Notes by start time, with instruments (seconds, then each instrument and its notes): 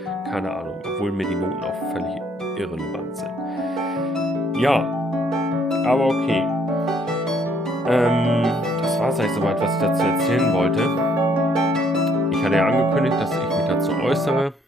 Already playing: harp B3, grand piano B4
0.06 harp F#3, marimba F#5
0.25 grand piano D4, marimba G5
0.45 marimba E5
0.65 grand piano B4
0.84 harp F#3, grand piano F#4, marimba B4, violin D6
1.23 harp A3, grand piano D4, marimba G4, violin B5
1.43 grand piano A4
1.62 harp F#3, marimba E5
1.81 grand piano D4, marimba F#5
2.01 marimba E5
2.21 grand piano B4
2.40 harp F#3, grand piano F#4, marimba B4, violin D6
2.79 harp A3, grand piano D4, marimba G4, violin B5
2.99 grand piano A4
3.18 harp F#3, marimba E5
3.37 grand piano D4, marimba F#5
3.57 grand piano C#4, harp C#4, marimba E5
3.76 grand piano A4, violin G5
3.96 harp E3, marimba C#5, grand piano C#5
4.15 grand piano E4, marimba E5, violin E6
4.35 harp A3, marimba G4
4.54 grand piano C#4, violin D6
4.74 harp E3, grand piano A4, marimba E5
4.93 marimba G5
5.13 grand piano C#4, harp C#4, marimba E5
5.32 grand piano A4, violin G5
5.51 harp E3, grand piano C#5, marimba C#5
5.71 grand piano E4, marimba E5, violin E6
5.90 harp A3, marimba G4
6.10 grand piano C#4, violin D6
6.29 harp E3, grand piano A4, marimba E5
6.49 marimba G5
6.68 harp A3, grand piano C#4, marimba D5
6.88 grand piano G4, violin F#5
7.07 harp E3, grand piano A4, marimba B4, violin E5
7.27 harp F#3, grand piano E4, marimba D5, violin C#6
7.46 harp G3, marimba G4
7.65 grand piano C#4, violin B5
7.85 harp E3, grand piano G4, marimba D5
8.05 grand piano A4, marimba E5
8.24 harp A3, grand piano C#4, marimba D5
8.44 grand piano G4, violin F#5
8.63 harp E3, grand piano A4, marimba B4, violin E5
8.83 harp F#3, grand piano E4, marimba D5, violin C#6
9.02 harp G3, marimba G4
9.21 grand piano C#4, violin B5
9.41 harp E3, grand piano G4, marimba D5
9.61 grand piano A4, marimba E5
9.80 grand piano C#4, harp C#4, marimba E5
10.00 grand piano A4, violin G5
10.19 harp E3, grand piano C#5, marimba C#5, violin E5
10.38 harp G3, grand piano E4, marimba E5, violin E6
10.59 harp A3, marimba G4
10.77 grand piano C#4, violin D6
10.97 harp E3, grand piano A4, marimba E5
11.17 grand piano C#5, marimba G5
11.36 harp C#4, grand piano C#4, marimba E5
11.55 grand piano A4, violin G5
11.75 harp E3, grand piano C#5, marimba C#5, violin E5
11.94 harp G3, grand piano E4, marimba E5, violin E6
12.14 harp A3, marimba G4
12.33 grand piano C#4, violin D6
12.53 harp E3, grand piano A4, marimba E5
12.72 grand piano C#5, marimba G5
12.91 harp A3, grand piano C#4, marimba D5
13.11 grand piano G4, violin F#5
13.31 harp E3, grand piano A4, marimba B4, violin E5
13.50 harp F#3, grand piano E4, marimba D5, violin C#6
13.70 harp G3, grand piano D4, marimba G4
13.89 grand piano C#4, violin B5
14.09 harp E3, grand piano G4, marimba D5
14.28 grand piano A4, marimba E5